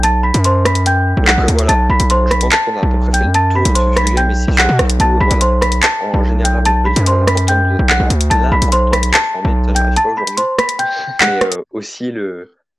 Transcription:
<<
  \new Staff \with { instrumentName = "Celesta" } { \time 4/4 \key c \lydian \tempo 4 = 145 <a'' a'''>8 <b'' b'''>8 <c'' c'''>8 <b'' b'''>8 <g'' g'''>4 <fis'' fis'''>8 r8 | <a'' a'''>8 <b'' b'''>8 <c'' c'''>8 <b'' b'''>8 <a'' a'''>4. <g'' g'''>8 | <a'' a'''>8 <b'' b'''>8 <c'' c'''>8 <b'' b'''>8 <g'' g'''>4 <fis'' fis'''>8 r8 | <a'' a'''>8 <b'' b'''>8 <c'' c'''>8 <b'' b'''>8 <a'' a'''>4. <g'' g'''>8 |
<a'' a'''>8 <b'' b'''>8 <c'' c'''>8 <b'' b'''>8 <g'' g'''>4 <fis'' fis'''>8 r8 | <a'' a'''>8 <b'' b'''>8 <c'' c'''>8 <b'' b'''>8 <a'' a'''>4. <g'' g'''>8 | <a'' a'''>8 <b'' b'''>8 <c'' c'''>8 <b'' b'''>8 <g'' g'''>4 <fis'' fis'''>8 r8 | }
  \new Staff \with { instrumentName = "808-style bass" } { \clef bass \time 4/4 \key c \lydian b,,8. fis,2 b,,8 b,,16 d,8 | b,,8 b,,16 b,,4~ b,,16 r8. b,,4 fis,16~ | fis,8. b,,2 b,,8 b,16 b,,8 | b,,8 b,,16 b,,4~ b,,16 r8. b,,4~ b,,16~ |
b,,8. fis,2 b,,8 b,,16 d,8 | b,,8 b,,16 b,,4~ b,,16 r8. b,,4~ b,,16 | r1 | }
  \new DrumStaff \with { instrumentName = "Drums" } \drummode { \time 4/4 hh8. hh16 hh8 <hh ss>16 hh16 hh4 hc8 hh16 hh16 | hh8. hh16 hh8 <hh ss>16 hh16 <hc hh>4 r8 hh8 | hh8. hh16 hh8 <hh ss>16 hh16 hh4 hc8 <hh ss>16 hh16 | hh8. hh16 hh8 <hh ss>16 hh16 <hc hh>4 r8 hh8 |
hh8. hh16 hh8 <hh ss>16 hh16 hh4 hc8 hh16 hh16 | hh8. hh16 hh8 <hh ss>16 hh16 <hc hh>4 r8 hh8 | hh8. hh16 hh8 <hh ss>16 hh16 hh4 hc8 <hh ss>16 hh16 | }
>>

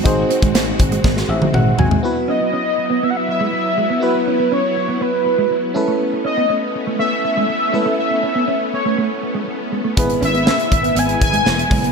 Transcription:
<<
  \new Staff \with { instrumentName = "Soft synth lead" } { \time 4/4 \key b \mixolydian \tempo 4 = 121 r1 | r8 dis''4. e''32 fis''32 e''16 e''4. | b'4 cis''4 b'4. r8 | r8 dis''4 r8 e''8 e''4. |
e''4. cis''4 r4. | r8 e''4. gis''8 gis''4. | }
  \new Staff \with { instrumentName = "FM electric piano" } { \time 4/4 \key b \mixolydian << { r2 r8 e''8 fis''8 gis''8 | r1 | r1 | r1 |
r1 | r1 | } \\ { <dis' fis' gis' bis'>1 | <b e' fis' b'>1 | <b e' fis' b'>2.~ <b e' fis' b'>8 <cis' e' a' b'>8~ | <cis' e' a' b'>2.~ <cis' e' a' b'>8 <cis' e' a' b'>8~ |
<cis' e' a' b'>2.~ <cis' e' a' b'>8 r8 | <b e' gis' b'>1 | } >> }
  \new Staff \with { instrumentName = "Clean electric guitar" } { \time 4/4 \key b \mixolydian r8 bis16 gis16 bis16 r8 gis16 gis16 r8 fis16 r8 fis16 gis16 | r8 cis'16 b16 cis'16 r8 b16 b16 r8 gis16 r8 gis16 b16 | r8 cis'16 b16 cis'16 r8 b16 b16 r8 gis16 r8 gis16 a16 | r8 cis'16 b16 cis'16 r8 a16 a16 r8 gis16 r8 gis16 a16 |
r8 cis'16 b16 cis'16 r8 a16 a16 r8 gis16 r8 gis16 a16 | r8 cis'16 b16 cis'16 r8 b16 b16 r8 gis16 r8 gis16 b16 | }
  \new Staff \with { instrumentName = "String machine" } { \time 4/4 \key b \mixolydian << { <gis fis'>1 | <fis e'>1~ | <fis e'>2.~ <fis e'>8 <a cis'>8~ | <a cis'>1~ |
<a cis'>1 | <gis e'>1 | } \\ { c'1 | b1~ | b2.~ b8 b8~ | b1~ |
b1~ | b1 | } >> }
  \new Staff \with { instrumentName = "Slap bass" } { \clef bass \time 4/4 \key b \mixolydian gis,,8 r16 gis,,16 gis,,8 gis,,8 gis,,8 a,,8 gis,,8 gis,,8 | r1 | r1 | r1 |
r1 | gis,,8 gis,,8. r16 gis,,8 gis,,8 gis,,8 e,,8 fis,,8 | }
  \new DrumStaff \with { instrumentName = "Drums" } \drummode { \time 4/4 <hh bd>8 hh16 <hh bd>16 <hh sn>8 <hh bd>16 hh16 <bd sn>16 sn8 tommh16 toml8 tomfh16 tomfh16 | r4 r4 r4 r4 | r4 r4 r4 r4 | r4 r4 r4 r4 |
r4 r4 r4 r4 | <hh bd>16 hh16 hh16 hh16 sn16 hh16 <hh bd>16 hh16 hh16 hh16 <hh bd>16 hh16 sn16 hh16 <hho bd>16 hh16 | }
>>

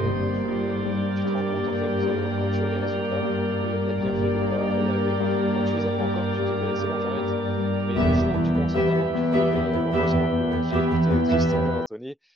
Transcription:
<<
  \new Staff \with { instrumentName = "Violin section" } { \time 5/4 \key g \phrygian \tempo 4 = 76 d''1~ d''4 | d''1~ d''4 | e''16 g'16 b'16 g'16 e''16 g'16 r16 e''16 g'16 b'16 e''16 g'16 r16 g'16 e''16 g'16 b'16 e''16 g'16 r16 | }
  \new Staff \with { instrumentName = "Synth texture" } { \time 5/4 \key g \phrygian <g' bes' d''>1~ <g' bes' d''>4 | <g' bes' d''>1~ <g' bes' d''>4 | <g' b' e''>1~ <g' b' e''>4 | }
  \new Staff \with { instrumentName = "Viola section" } { \time 5/4 \key g \phrygian <bes g'>1~ <bes g'>4 | <bes g'>1~ <bes g'>4 | <b g'>16 b16 <b e'>16 b16 <b g'>16 b16 r16 <b g'>16 b16 <b e'>16 <b g'>16 b16 r16 b16 <b g'>16 b16 <b e'>16 <b g'>16 b16 r16 | }
  \new Staff \with { instrumentName = "Harp" } { \clef bass \time 5/4 \key g \phrygian g,8 g,8 g8 g,8 g,8 g,8 g,8 g,8 g,8 g8 | g,8 g,8 g8 g,8 g,8 g,8 g,8 g,8 g,8 g8 | e,8 e,8 e8 e,8 e,8 e,8 e,8 e,8 e,8 e8 | }
  \new Staff \with { instrumentName = "Cello section" } { \clef bass \time 5/4 \key g \phrygian g,1~ g,4 | g,1~ g,4 | e,16 e,16 e,16 e,16 e,16 e,16 r16 e,16 e,16 e,16 e,16 e,16 r16 e,16 e,16 e,16 e,16 e,16 e,16 r16 | }
  \new Staff \with { instrumentName = "Double bass section" } { \clef bass \time 5/4 \key g \phrygian g,,4 r1 | g,,4 r1 | e,,16 r1 r8. | }
>>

